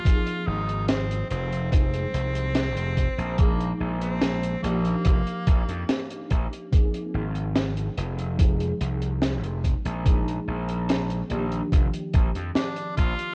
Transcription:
<<
  \new Staff \with { instrumentName = "FM electric piano" } { \time 4/4 \key f \dorian \tempo 4 = 72 <f bes c' ees' aes'>2 <f aes c' ees' aes'>2 | <f aes bes ees' aes'>4. <f bes d' ees' g'>2~ <f bes d' ees' g'>8 | <f bes c' ees' aes'>2 <f aes c' ees' aes'>2 | <f aes bes ees' aes'>4. <ees f bes d' g'>2~ <ees f bes d' g'>8 | }
  \new Staff \with { instrumentName = "Tenor saxophone" } { \time 4/4 \key f \dorian f'8 ees'8 c'8 c'8 c'2 | bes8 r16 c'8. bes2 r8 | r1 | r2. d'8 f'8 | }
  \new Staff \with { instrumentName = "Slap bass" } { \clef bass \time 4/4 \key f \dorian r8 aes,,4 f,,4 c,8. f,,16 r16 bes,,16~ | bes,,8 bes,,4 bes,,16 r16 f,,16 r16 bes,,16 f,16 r8 bes,,16 r16 | r8 aes,,4 f,,4 c,8. f,,16 r16 bes,,16~ | bes,,8 bes,,4 bes,,16 r16 f,,16 r16 bes,,16 f,16 r8 bes,,16 r16 | }
  \new DrumStaff \with { instrumentName = "Drums" } \drummode { \time 4/4 <hh bd>16 hh8 hh16 <hh sn>16 hh16 hh16 hh16 <hh bd>16 hh16 hh16 hh16 <hh sn>16 hh16 <hh bd>16 hh16 | <hh bd>16 hh8 hh16 <hh sn>16 hh16 hh16 hh16 <hh bd>16 hh16 <hh bd>16 hh16 <hh sn>16 hh16 <hh bd>16 hh16 | <hh bd>16 hh8 hh16 <hh sn>16 hh16 hh16 hh16 <hh bd>16 hh16 hh16 hh16 <hh sn>16 hh16 <hh bd>16 hh16 | <hh bd>16 hh8 hh16 <hh sn>16 hh16 hh16 hh16 <hh bd>16 hh16 <hh bd>16 hh16 <hh sn>16 hh16 <hh bd>16 hh16 | }
>>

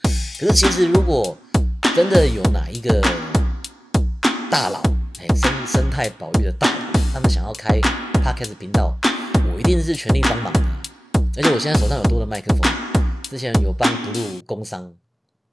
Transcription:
\new DrumStaff \with { instrumentName = "Drums" } \drummode { \time 4/4 \tempo 4 = 100 <cymc hh bd>8 hh16 <hh bd>16 <hc hh sn>8 <hh bd>8 hh8 <hh bd>8 <hc hh sn>8 <hho bd>8 | <hh bd>8 hh16 <hh bd>16 <hc hh sn>8 <hh bd>8 hh8 <hh bd>8 <hc hh sn>8 hho8 | <hh bd>8 hh16 <hh bd>16 <hc hh sn>8 <hh bd>8 hh8 <hh bd>8 <hc hh sn>8 <hho bd>8 | <hh bd>8 hh16 bd16 <hc hh sn>8 <hh bd>8 hh8 <hh bd>8 <hc hh sn>8 <hh bd>8 |
<hh bd>8 hh16 <hh bd>16 <hc hh sn>8 <hh bd>8 hh8 <hh bd>8 <hc hh sn>8 <hho bd>8 | <hh bd>8 hh16 <hh bd>16 <hc hh sn>8 <hh bd>8 hh8 <hh bd>8 <hc hh sn>8 hho8 | }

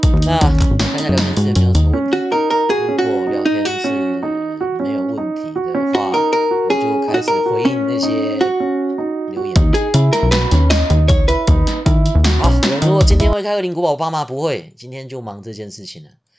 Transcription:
<<
  \new Staff \with { instrumentName = "Hollow-body jazz guitar" } { \time 5/4 \key ees \phrygian \tempo 4 = 157 b'1 r4 | r8 ges'8 bes'8 bes'8 aes'8. ges'4~ ges'16 ees'8 ges'8~ | ges'4. r2. r8 | r8 ges'8 bes'8 bes'4 aes'8~ \tuplet 3/2 { aes'4 ges'8 } bes'4 |
des'2 ges'2~ ges'8 r8 | r8 aes'4 bes'8 b'4 ees''4 des''8 b'8~ | b'4 r1 | }
  \new Staff \with { instrumentName = "Grand piano" } { \time 5/4 \key ees \phrygian dis'4 des'4 des'8 dis'4 fis'4 dis'8 | des'4 ees'4 ges'8 des'4 ees'4 ges'8 | des'4 ees'4 ges'8 des'4 ees'4 ges'8 | des'4 ees'4 ges'8 des'4 ees'4 ges'8 |
des'4 ees'4 ges'8 des'4 ees'4 ges'8 | ees'4 e'4 fis'8 des'4 ees'4 e'8 | ees'4 e'4 fis'8 des'4 ees'4 e'8 | }
  \new Staff \with { instrumentName = "Analog synth bass" } { \clef bass \time 5/4 \key ees \phrygian r16 dis,8. dis,8. aes,,8 r8 fis,8. aes,8 fis,8 dis,8 | r1 r4 | r1 r4 | r1 r4 |
r1 r4 | ees,8 r8 des8 r16 b,,8. ees,4 ees,8. des,8 r16 | ees,8 r8 ees8. ees,8. b,,8 r8 ees8. ees,8 r16 | }
  \new DrumStaff \with { instrumentName = "Drums" } \drummode { \time 5/4 <hh bd>8 hh8 <hh bd>8 <hh bd>8 <hh sn>8 hh8 <hh sn>8 hh8 hh8 hh8 | r4 r4 r4 r4 r4 | r4 r4 r4 r4 r4 | r4 r4 r4 r4 r4 |
r4 r4 r4 r4 r4 | <hh bd>8 hh8 hh8 <hh sn>8 <hh sn>8 <hh sn>8 <hh sn>8 hh8 <hh bd>8 hh8 | <hh bd>8 <hh sn>8 <hh bd>8 hh8 <hh sn>8 hh8 <hh sn>8 hh8 <hh bd>8 <hh bd>8 | }
>>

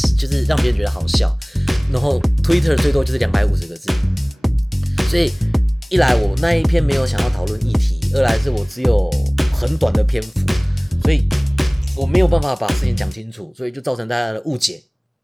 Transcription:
<<
  \new Staff \with { instrumentName = "Fingered electric bass" } { \clef bass \time 4/4 \key fis \minor \tempo 4 = 109 fis,,16 r16 cis,4 r16 e,,16 r8. fis,,8. r16 e,,16 | r16 fis,,16 cis,4 r16 e,,16 r16 fis,,16 r8. fis,16 cis,16 r16 | b,,16 r16 fis,,4 r16 a,,16 r8. b,,8. r16 a,,16 | r16 b,,16 fis,,4 r16 a,,16 r8 fis,,4 r8 |
fis,,16 r16 cis,4 r16 e,,16 r8. fis,,8. r16 e,,16 | r16 fis,,16 cis,4 r16 e,,16 r16 fis,,16 r8. fis,16 cis,16 r16 | }
  \new DrumStaff \with { instrumentName = "Drums" } \drummode { \time 4/4 <hh bd>16 hh16 hho16 hh16 <hh bd sn>16 hh16 hho16 hh16 <hh bd>16 hh16 hho16 hh16 <hh bd sn>16 hh16 hho16 hh16 | <hh bd>16 hh16 <hho sn>16 hh16 <hh bd sn>16 hh16 hho16 hh16 <hho bd>16 hh16 hho16 hh16 <hh bd sn>16 hh16 hho16 hh16 | <hh bd>16 hh16 hho16 hh16 <hh bd sn>16 hh16 hho16 hh16 <hh bd>16 hh16 hho16 hh16 <hh bd sn>16 hh16 hho16 hh16 | <hh bd>16 hh16 <hho sn>16 hh16 <hh bd sn>16 hh16 hho16 hh16 <hho bd>16 hh16 hho16 hh16 <hh bd sn>16 hh16 hho16 hh16 |
<hh bd>16 hh16 hho16 hh16 <hh bd sn>16 hh16 hho16 hh16 <hh bd>16 hh16 hho16 hh16 <hh bd sn>16 hh16 hho16 hh16 | <hh bd>16 hh16 <hho sn>16 hh16 <hh bd sn>16 hh16 hho16 hh16 <hho bd>16 hh16 hho16 hh16 <hh bd sn>16 hh16 hho16 hh16 | }
>>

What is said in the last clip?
就是让别人觉得好笑。然后 Twitter 最多就是两百五十个字，所以一来我那一篇没有想要讨论议题，二来是我只有很短的篇幅，所以我没有办法把事情讲清楚，所以就造成大家的误解。